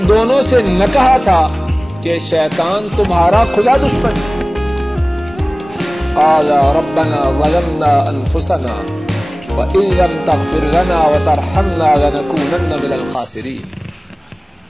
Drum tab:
HH |xxxxxxxxxxxxxxxx|xxxxxxxxxxxxxxxx|xxxxxxxxxxxxxxxx|xxxxxxxxxxxxxxxx|
SD |--o-o-------o---|----o-------o---|----o-------o---|----o-------o---|
BD |o-------o-----o-|o-------o-o-----|o-------o-------|o-------o-o-----|